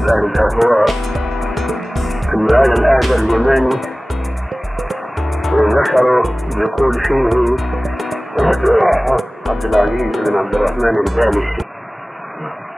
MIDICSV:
0, 0, Header, 1, 5, 480
1, 0, Start_track
1, 0, Key_signature, 1, "minor"
1, 0, Tempo, 535714
1, 1033, Time_signature, 4, 2, 24, 8
1, 10413, End_track
2, 0, Start_track
2, 0, Title_t, "Nylon-string guitar"
2, 0, Program_c, 0, 24
2, 315, Note_on_c, 0, 71, 79
2, 413, Note_off_c, 0, 71, 0
2, 556, Note_on_c, 0, 74, 78
2, 654, Note_off_c, 0, 74, 0
2, 797, Note_on_c, 0, 76, 77
2, 929, Note_off_c, 0, 76, 0
2, 929, Note_on_c, 0, 74, 72
2, 1008, Note_off_c, 0, 74, 0
2, 1037, Note_on_c, 0, 74, 86
2, 1134, Note_off_c, 0, 74, 0
2, 1277, Note_on_c, 0, 76, 79
2, 1408, Note_off_c, 0, 76, 0
2, 1408, Note_on_c, 0, 74, 77
2, 1487, Note_off_c, 0, 74, 0
2, 1516, Note_on_c, 0, 69, 91
2, 1694, Note_off_c, 0, 69, 0
2, 2235, Note_on_c, 0, 71, 77
2, 2333, Note_off_c, 0, 71, 0
2, 2476, Note_on_c, 0, 69, 76
2, 2654, Note_off_c, 0, 69, 0
2, 3088, Note_on_c, 0, 71, 73
2, 3167, Note_off_c, 0, 71, 0
2, 3196, Note_on_c, 0, 72, 73
2, 3294, Note_off_c, 0, 72, 0
2, 3437, Note_on_c, 0, 74, 84
2, 3614, Note_off_c, 0, 74, 0
2, 4048, Note_on_c, 0, 72, 79
2, 4127, Note_off_c, 0, 72, 0
2, 4289, Note_on_c, 0, 71, 75
2, 4368, Note_off_c, 0, 71, 0
2, 4396, Note_on_c, 0, 72, 76
2, 4574, Note_off_c, 0, 72, 0
2, 5009, Note_on_c, 0, 74, 78
2, 5088, Note_off_c, 0, 74, 0
2, 5116, Note_on_c, 0, 76, 70
2, 5213, Note_off_c, 0, 76, 0
2, 5355, Note_on_c, 0, 74, 78
2, 5453, Note_off_c, 0, 74, 0
2, 5596, Note_on_c, 0, 71, 73
2, 5693, Note_off_c, 0, 71, 0
2, 5967, Note_on_c, 0, 69, 83
2, 6047, Note_off_c, 0, 69, 0
2, 6076, Note_on_c, 0, 71, 80
2, 6173, Note_off_c, 0, 71, 0
2, 6557, Note_on_c, 0, 69, 78
2, 6654, Note_off_c, 0, 69, 0
2, 6929, Note_on_c, 0, 71, 70
2, 7008, Note_off_c, 0, 71, 0
2, 7036, Note_on_c, 0, 74, 73
2, 7133, Note_off_c, 0, 74, 0
2, 7277, Note_on_c, 0, 75, 85
2, 7454, Note_off_c, 0, 75, 0
2, 7889, Note_on_c, 0, 71, 82
2, 7968, Note_off_c, 0, 71, 0
2, 8128, Note_on_c, 0, 69, 73
2, 8207, Note_off_c, 0, 69, 0
2, 8236, Note_on_c, 0, 71, 78
2, 8414, Note_off_c, 0, 71, 0
2, 8848, Note_on_c, 0, 74, 80
2, 8927, Note_off_c, 0, 74, 0
2, 8956, Note_on_c, 0, 76, 69
2, 9053, Note_off_c, 0, 76, 0
2, 9195, Note_on_c, 0, 74, 81
2, 9293, Note_off_c, 0, 74, 0
2, 9435, Note_on_c, 0, 71, 73
2, 9533, Note_off_c, 0, 71, 0
2, 9807, Note_on_c, 0, 69, 79
2, 9916, Note_off_c, 0, 69, 0
2, 9916, Note_on_c, 0, 71, 78
2, 10013, Note_off_c, 0, 71, 0
2, 10413, End_track
3, 0, Start_track
3, 0, Title_t, "Tine electric piano"
3, 0, Program_c, 1, 4
3, 791, Note_on_c, 1, 59, 93
3, 793, Note_on_c, 1, 64, 90
3, 793, Note_on_c, 1, 67, 89
3, 795, Note_on_c, 1, 71, 101
3, 1015, Note_off_c, 1, 59, 0
3, 1015, Note_off_c, 1, 64, 0
3, 1016, Note_off_c, 1, 67, 0
3, 1017, Note_off_c, 1, 71, 0
3, 1031, Note_on_c, 1, 59, 95
3, 1032, Note_on_c, 1, 64, 83
3, 1034, Note_on_c, 1, 67, 88
3, 1036, Note_on_c, 1, 71, 104
3, 1372, Note_off_c, 1, 59, 0
3, 1373, Note_off_c, 1, 64, 0
3, 1374, Note_off_c, 1, 67, 0
3, 1375, Note_off_c, 1, 71, 0
3, 1402, Note_on_c, 1, 59, 78
3, 1404, Note_on_c, 1, 64, 69
3, 1406, Note_on_c, 1, 67, 73
3, 1408, Note_on_c, 1, 71, 88
3, 1577, Note_off_c, 1, 59, 0
3, 1578, Note_off_c, 1, 64, 0
3, 1579, Note_off_c, 1, 67, 0
3, 1580, Note_off_c, 1, 71, 0
3, 1750, Note_on_c, 1, 59, 81
3, 1752, Note_on_c, 1, 64, 73
3, 1754, Note_on_c, 1, 67, 70
3, 1756, Note_on_c, 1, 71, 83
3, 1938, Note_off_c, 1, 59, 0
3, 1939, Note_off_c, 1, 64, 0
3, 1940, Note_off_c, 1, 67, 0
3, 1940, Note_off_c, 1, 71, 0
3, 2949, Note_on_c, 1, 60, 93
3, 2950, Note_on_c, 1, 64, 80
3, 2953, Note_on_c, 1, 69, 82
3, 2954, Note_on_c, 1, 71, 101
3, 3291, Note_off_c, 1, 60, 0
3, 3292, Note_off_c, 1, 64, 0
3, 3293, Note_off_c, 1, 69, 0
3, 3294, Note_off_c, 1, 71, 0
3, 3321, Note_on_c, 1, 60, 74
3, 3323, Note_on_c, 1, 64, 69
3, 3325, Note_on_c, 1, 69, 68
3, 3327, Note_on_c, 1, 71, 86
3, 3497, Note_off_c, 1, 60, 0
3, 3498, Note_off_c, 1, 64, 0
3, 3499, Note_off_c, 1, 69, 0
3, 3500, Note_off_c, 1, 71, 0
3, 3670, Note_on_c, 1, 60, 77
3, 3672, Note_on_c, 1, 64, 69
3, 3674, Note_on_c, 1, 69, 68
3, 3676, Note_on_c, 1, 71, 81
3, 3858, Note_off_c, 1, 60, 0
3, 3859, Note_off_c, 1, 64, 0
3, 3860, Note_off_c, 1, 69, 0
3, 3860, Note_off_c, 1, 71, 0
3, 4632, Note_on_c, 1, 62, 96
3, 4634, Note_on_c, 1, 64, 84
3, 4636, Note_on_c, 1, 66, 84
3, 4638, Note_on_c, 1, 69, 104
3, 4855, Note_off_c, 1, 62, 0
3, 4856, Note_off_c, 1, 64, 0
3, 4857, Note_off_c, 1, 66, 0
3, 4858, Note_off_c, 1, 69, 0
3, 4872, Note_on_c, 1, 62, 91
3, 4873, Note_on_c, 1, 64, 87
3, 4875, Note_on_c, 1, 66, 83
3, 4877, Note_on_c, 1, 69, 103
3, 5213, Note_off_c, 1, 62, 0
3, 5213, Note_off_c, 1, 64, 0
3, 5214, Note_off_c, 1, 66, 0
3, 5215, Note_off_c, 1, 69, 0
3, 5243, Note_on_c, 1, 62, 77
3, 5245, Note_on_c, 1, 64, 68
3, 5246, Note_on_c, 1, 66, 68
3, 5249, Note_on_c, 1, 69, 85
3, 5418, Note_off_c, 1, 62, 0
3, 5419, Note_off_c, 1, 64, 0
3, 5419, Note_off_c, 1, 66, 0
3, 5421, Note_off_c, 1, 69, 0
3, 5592, Note_on_c, 1, 62, 75
3, 5593, Note_on_c, 1, 64, 70
3, 5595, Note_on_c, 1, 66, 69
3, 5596, Note_on_c, 1, 69, 81
3, 5778, Note_off_c, 1, 62, 0
3, 5779, Note_off_c, 1, 64, 0
3, 5780, Note_off_c, 1, 66, 0
3, 5781, Note_off_c, 1, 69, 0
3, 6792, Note_on_c, 1, 59, 95
3, 6793, Note_on_c, 1, 63, 83
3, 6795, Note_on_c, 1, 66, 80
3, 6797, Note_on_c, 1, 71, 99
3, 7133, Note_off_c, 1, 59, 0
3, 7133, Note_off_c, 1, 63, 0
3, 7134, Note_off_c, 1, 66, 0
3, 7135, Note_off_c, 1, 71, 0
3, 7162, Note_on_c, 1, 59, 78
3, 7164, Note_on_c, 1, 63, 68
3, 7166, Note_on_c, 1, 66, 70
3, 7168, Note_on_c, 1, 71, 83
3, 7338, Note_off_c, 1, 59, 0
3, 7338, Note_off_c, 1, 63, 0
3, 7339, Note_off_c, 1, 66, 0
3, 7340, Note_off_c, 1, 71, 0
3, 7510, Note_on_c, 1, 59, 74
3, 7511, Note_on_c, 1, 63, 69
3, 7514, Note_on_c, 1, 66, 66
3, 7515, Note_on_c, 1, 71, 85
3, 7697, Note_off_c, 1, 59, 0
3, 7698, Note_off_c, 1, 63, 0
3, 7699, Note_off_c, 1, 66, 0
3, 7700, Note_off_c, 1, 71, 0
3, 8470, Note_on_c, 1, 59, 94
3, 8472, Note_on_c, 1, 64, 84
3, 8474, Note_on_c, 1, 67, 85
3, 8477, Note_on_c, 1, 71, 99
3, 8694, Note_off_c, 1, 59, 0
3, 8695, Note_off_c, 1, 64, 0
3, 8696, Note_off_c, 1, 67, 0
3, 8697, Note_off_c, 1, 71, 0
3, 8711, Note_on_c, 1, 59, 91
3, 8713, Note_on_c, 1, 64, 83
3, 8714, Note_on_c, 1, 67, 82
3, 8716, Note_on_c, 1, 71, 103
3, 9052, Note_off_c, 1, 59, 0
3, 9053, Note_off_c, 1, 64, 0
3, 9054, Note_off_c, 1, 67, 0
3, 9055, Note_off_c, 1, 71, 0
3, 9082, Note_on_c, 1, 59, 77
3, 9084, Note_on_c, 1, 64, 68
3, 9085, Note_on_c, 1, 67, 68
3, 9087, Note_on_c, 1, 71, 79
3, 9257, Note_off_c, 1, 59, 0
3, 9258, Note_off_c, 1, 64, 0
3, 9259, Note_off_c, 1, 67, 0
3, 9260, Note_off_c, 1, 71, 0
3, 9430, Note_on_c, 1, 59, 75
3, 9432, Note_on_c, 1, 64, 70
3, 9434, Note_on_c, 1, 67, 67
3, 9436, Note_on_c, 1, 71, 83
3, 9617, Note_off_c, 1, 59, 0
3, 9618, Note_off_c, 1, 64, 0
3, 9620, Note_off_c, 1, 67, 0
3, 9620, Note_off_c, 1, 71, 0
3, 10413, End_track
4, 0, Start_track
4, 0, Title_t, "Sub bass"
4, 0, Program_c, 2, 38
4, 0, Note_on_c, 2, 35, 94
4, 156, Note_off_c, 2, 35, 0
4, 314, Note_on_c, 2, 30, 94
4, 522, Note_off_c, 2, 30, 0
4, 793, Note_on_c, 2, 28, 108
4, 1001, Note_off_c, 2, 28, 0
4, 1033, Note_on_c, 2, 28, 108
4, 1356, Note_off_c, 2, 28, 0
4, 1753, Note_on_c, 2, 26, 108
4, 2076, Note_off_c, 2, 26, 0
4, 2235, Note_on_c, 2, 35, 95
4, 2442, Note_off_c, 2, 35, 0
4, 2473, Note_on_c, 2, 33, 96
4, 2682, Note_off_c, 2, 33, 0
4, 2712, Note_on_c, 2, 35, 97
4, 2921, Note_off_c, 2, 35, 0
4, 2953, Note_on_c, 2, 33, 102
4, 3276, Note_off_c, 2, 33, 0
4, 3673, Note_on_c, 2, 35, 89
4, 3996, Note_off_c, 2, 35, 0
4, 4153, Note_on_c, 2, 28, 90
4, 4362, Note_off_c, 2, 28, 0
4, 4633, Note_on_c, 2, 38, 102
4, 4841, Note_off_c, 2, 38, 0
4, 4873, Note_on_c, 2, 38, 104
4, 5196, Note_off_c, 2, 38, 0
4, 5592, Note_on_c, 2, 33, 93
4, 5916, Note_off_c, 2, 33, 0
4, 6072, Note_on_c, 2, 33, 88
4, 6281, Note_off_c, 2, 33, 0
4, 6312, Note_on_c, 2, 30, 97
4, 6521, Note_off_c, 2, 30, 0
4, 6552, Note_on_c, 2, 35, 90
4, 6761, Note_off_c, 2, 35, 0
4, 6793, Note_on_c, 2, 35, 111
4, 7116, Note_off_c, 2, 35, 0
4, 7513, Note_on_c, 2, 35, 91
4, 7836, Note_off_c, 2, 35, 0
4, 7993, Note_on_c, 2, 30, 90
4, 8201, Note_off_c, 2, 30, 0
4, 8472, Note_on_c, 2, 28, 102
4, 8681, Note_off_c, 2, 28, 0
4, 8712, Note_on_c, 2, 28, 108
4, 9036, Note_off_c, 2, 28, 0
4, 9432, Note_on_c, 2, 26, 109
4, 9756, Note_off_c, 2, 26, 0
4, 9912, Note_on_c, 2, 35, 96
4, 10121, Note_off_c, 2, 35, 0
4, 10152, Note_on_c, 2, 33, 96
4, 10361, Note_off_c, 2, 33, 0
4, 10413, End_track
5, 0, Start_track
5, 0, Title_t, "Drums"
5, 71, Note_on_c, 9, 64, 74
5, 73, Note_on_c, 9, 36, 100
5, 74, Note_on_c, 9, 82, 73
5, 161, Note_off_c, 9, 64, 0
5, 162, Note_off_c, 9, 36, 0
5, 164, Note_off_c, 9, 82, 0
5, 311, Note_on_c, 9, 63, 77
5, 314, Note_on_c, 9, 36, 97
5, 317, Note_on_c, 9, 82, 47
5, 401, Note_off_c, 9, 63, 0
5, 404, Note_off_c, 9, 36, 0
5, 407, Note_off_c, 9, 82, 0
5, 448, Note_on_c, 9, 82, 74
5, 538, Note_off_c, 9, 82, 0
5, 549, Note_on_c, 9, 82, 73
5, 552, Note_on_c, 9, 37, 97
5, 639, Note_off_c, 9, 82, 0
5, 641, Note_off_c, 9, 37, 0
5, 793, Note_on_c, 9, 37, 95
5, 793, Note_on_c, 9, 39, 95
5, 793, Note_on_c, 9, 46, 71
5, 793, Note_on_c, 9, 82, 51
5, 796, Note_on_c, 9, 63, 67
5, 882, Note_off_c, 9, 46, 0
5, 882, Note_off_c, 9, 82, 0
5, 883, Note_off_c, 9, 37, 0
5, 883, Note_off_c, 9, 39, 0
5, 886, Note_off_c, 9, 63, 0
5, 928, Note_on_c, 9, 82, 76
5, 1018, Note_off_c, 9, 82, 0
5, 1033, Note_on_c, 9, 36, 119
5, 1033, Note_on_c, 9, 82, 69
5, 1123, Note_off_c, 9, 36, 0
5, 1123, Note_off_c, 9, 82, 0
5, 1270, Note_on_c, 9, 82, 54
5, 1279, Note_on_c, 9, 63, 78
5, 1360, Note_off_c, 9, 82, 0
5, 1368, Note_off_c, 9, 63, 0
5, 1403, Note_on_c, 9, 63, 81
5, 1406, Note_on_c, 9, 37, 119
5, 1406, Note_on_c, 9, 82, 70
5, 1407, Note_on_c, 9, 36, 95
5, 1493, Note_off_c, 9, 63, 0
5, 1496, Note_off_c, 9, 36, 0
5, 1496, Note_off_c, 9, 37, 0
5, 1496, Note_off_c, 9, 82, 0
5, 1509, Note_on_c, 9, 64, 82
5, 1509, Note_on_c, 9, 82, 84
5, 1598, Note_off_c, 9, 64, 0
5, 1599, Note_off_c, 9, 82, 0
5, 1640, Note_on_c, 9, 63, 68
5, 1729, Note_off_c, 9, 63, 0
5, 1750, Note_on_c, 9, 64, 78
5, 1754, Note_on_c, 9, 36, 94
5, 1760, Note_on_c, 9, 46, 72
5, 1760, Note_on_c, 9, 82, 55
5, 1839, Note_off_c, 9, 64, 0
5, 1843, Note_off_c, 9, 36, 0
5, 1850, Note_off_c, 9, 46, 0
5, 1850, Note_off_c, 9, 82, 0
5, 1883, Note_on_c, 9, 82, 78
5, 1973, Note_off_c, 9, 82, 0
5, 1992, Note_on_c, 9, 64, 75
5, 1993, Note_on_c, 9, 36, 91
5, 1997, Note_on_c, 9, 82, 72
5, 2082, Note_off_c, 9, 64, 0
5, 2083, Note_off_c, 9, 36, 0
5, 2086, Note_off_c, 9, 82, 0
5, 2231, Note_on_c, 9, 63, 77
5, 2235, Note_on_c, 9, 36, 96
5, 2235, Note_on_c, 9, 37, 98
5, 2238, Note_on_c, 9, 82, 49
5, 2320, Note_off_c, 9, 63, 0
5, 2324, Note_off_c, 9, 36, 0
5, 2324, Note_off_c, 9, 37, 0
5, 2328, Note_off_c, 9, 82, 0
5, 2370, Note_on_c, 9, 82, 73
5, 2459, Note_off_c, 9, 82, 0
5, 2472, Note_on_c, 9, 82, 71
5, 2474, Note_on_c, 9, 37, 93
5, 2561, Note_off_c, 9, 82, 0
5, 2564, Note_off_c, 9, 37, 0
5, 2714, Note_on_c, 9, 46, 70
5, 2714, Note_on_c, 9, 82, 51
5, 2715, Note_on_c, 9, 37, 99
5, 2715, Note_on_c, 9, 39, 98
5, 2715, Note_on_c, 9, 63, 67
5, 2804, Note_off_c, 9, 37, 0
5, 2804, Note_off_c, 9, 39, 0
5, 2804, Note_off_c, 9, 46, 0
5, 2804, Note_off_c, 9, 82, 0
5, 2805, Note_off_c, 9, 63, 0
5, 2850, Note_on_c, 9, 82, 76
5, 2940, Note_off_c, 9, 82, 0
5, 2954, Note_on_c, 9, 82, 67
5, 3044, Note_off_c, 9, 82, 0
5, 3191, Note_on_c, 9, 82, 51
5, 3280, Note_off_c, 9, 82, 0
5, 3326, Note_on_c, 9, 37, 110
5, 3326, Note_on_c, 9, 82, 71
5, 3416, Note_off_c, 9, 37, 0
5, 3416, Note_off_c, 9, 82, 0
5, 3429, Note_on_c, 9, 82, 82
5, 3518, Note_off_c, 9, 82, 0
5, 3674, Note_on_c, 9, 37, 92
5, 3680, Note_on_c, 9, 82, 54
5, 3763, Note_off_c, 9, 37, 0
5, 3769, Note_off_c, 9, 82, 0
5, 3803, Note_on_c, 9, 82, 74
5, 3893, Note_off_c, 9, 82, 0
5, 3916, Note_on_c, 9, 82, 70
5, 4005, Note_off_c, 9, 82, 0
5, 4158, Note_on_c, 9, 82, 47
5, 4247, Note_off_c, 9, 82, 0
5, 4290, Note_on_c, 9, 82, 67
5, 4379, Note_off_c, 9, 82, 0
5, 4391, Note_on_c, 9, 82, 67
5, 4393, Note_on_c, 9, 37, 91
5, 4480, Note_off_c, 9, 82, 0
5, 4483, Note_off_c, 9, 37, 0
5, 4633, Note_on_c, 9, 82, 49
5, 4634, Note_on_c, 9, 37, 95
5, 4723, Note_off_c, 9, 82, 0
5, 4724, Note_off_c, 9, 37, 0
5, 4770, Note_on_c, 9, 82, 69
5, 4859, Note_off_c, 9, 82, 0
5, 4873, Note_on_c, 9, 82, 69
5, 4963, Note_off_c, 9, 82, 0
5, 5109, Note_on_c, 9, 82, 50
5, 5199, Note_off_c, 9, 82, 0
5, 5245, Note_on_c, 9, 37, 111
5, 5246, Note_on_c, 9, 82, 69
5, 5335, Note_off_c, 9, 37, 0
5, 5335, Note_off_c, 9, 82, 0
5, 5348, Note_on_c, 9, 82, 81
5, 5438, Note_off_c, 9, 82, 0
5, 5599, Note_on_c, 9, 82, 53
5, 5689, Note_off_c, 9, 82, 0
5, 5722, Note_on_c, 9, 82, 74
5, 5812, Note_off_c, 9, 82, 0
5, 5834, Note_on_c, 9, 82, 70
5, 5924, Note_off_c, 9, 82, 0
5, 6074, Note_on_c, 9, 37, 92
5, 6077, Note_on_c, 9, 82, 47
5, 6163, Note_off_c, 9, 37, 0
5, 6167, Note_off_c, 9, 82, 0
5, 6209, Note_on_c, 9, 82, 69
5, 6299, Note_off_c, 9, 82, 0
5, 6311, Note_on_c, 9, 82, 64
5, 6313, Note_on_c, 9, 37, 91
5, 6400, Note_off_c, 9, 82, 0
5, 6403, Note_off_c, 9, 37, 0
5, 6554, Note_on_c, 9, 37, 89
5, 6554, Note_on_c, 9, 82, 48
5, 6643, Note_off_c, 9, 82, 0
5, 6644, Note_off_c, 9, 37, 0
5, 6689, Note_on_c, 9, 82, 76
5, 6779, Note_off_c, 9, 82, 0
5, 6793, Note_on_c, 9, 82, 67
5, 6883, Note_off_c, 9, 82, 0
5, 7030, Note_on_c, 9, 82, 52
5, 7119, Note_off_c, 9, 82, 0
5, 7165, Note_on_c, 9, 37, 113
5, 7165, Note_on_c, 9, 82, 68
5, 7254, Note_off_c, 9, 37, 0
5, 7255, Note_off_c, 9, 82, 0
5, 7268, Note_on_c, 9, 82, 82
5, 7358, Note_off_c, 9, 82, 0
5, 7513, Note_on_c, 9, 37, 95
5, 7519, Note_on_c, 9, 82, 53
5, 7603, Note_off_c, 9, 37, 0
5, 7608, Note_off_c, 9, 82, 0
5, 7643, Note_on_c, 9, 82, 75
5, 7732, Note_off_c, 9, 82, 0
5, 7756, Note_on_c, 9, 82, 69
5, 7846, Note_off_c, 9, 82, 0
5, 7998, Note_on_c, 9, 82, 48
5, 8088, Note_off_c, 9, 82, 0
5, 8129, Note_on_c, 9, 82, 72
5, 8218, Note_off_c, 9, 82, 0
5, 8229, Note_on_c, 9, 82, 67
5, 8232, Note_on_c, 9, 37, 88
5, 8319, Note_off_c, 9, 82, 0
5, 8321, Note_off_c, 9, 37, 0
5, 8473, Note_on_c, 9, 82, 49
5, 8474, Note_on_c, 9, 37, 96
5, 8563, Note_off_c, 9, 82, 0
5, 8564, Note_off_c, 9, 37, 0
5, 8609, Note_on_c, 9, 82, 72
5, 8699, Note_off_c, 9, 82, 0
5, 8713, Note_on_c, 9, 82, 66
5, 8803, Note_off_c, 9, 82, 0
5, 8950, Note_on_c, 9, 82, 49
5, 9040, Note_off_c, 9, 82, 0
5, 9085, Note_on_c, 9, 37, 112
5, 9085, Note_on_c, 9, 82, 70
5, 9174, Note_off_c, 9, 37, 0
5, 9174, Note_off_c, 9, 82, 0
5, 9187, Note_on_c, 9, 82, 83
5, 9277, Note_off_c, 9, 82, 0
5, 9438, Note_on_c, 9, 82, 51
5, 9528, Note_off_c, 9, 82, 0
5, 9561, Note_on_c, 9, 82, 74
5, 9650, Note_off_c, 9, 82, 0
5, 9674, Note_on_c, 9, 82, 68
5, 9764, Note_off_c, 9, 82, 0
5, 9913, Note_on_c, 9, 37, 93
5, 9916, Note_on_c, 9, 82, 49
5, 10002, Note_off_c, 9, 37, 0
5, 10006, Note_off_c, 9, 82, 0
5, 10048, Note_on_c, 9, 82, 68
5, 10137, Note_off_c, 9, 82, 0
5, 10149, Note_on_c, 9, 82, 71
5, 10152, Note_on_c, 9, 37, 92
5, 10239, Note_off_c, 9, 82, 0
5, 10241, Note_off_c, 9, 37, 0
5, 10413, End_track
0, 0, End_of_file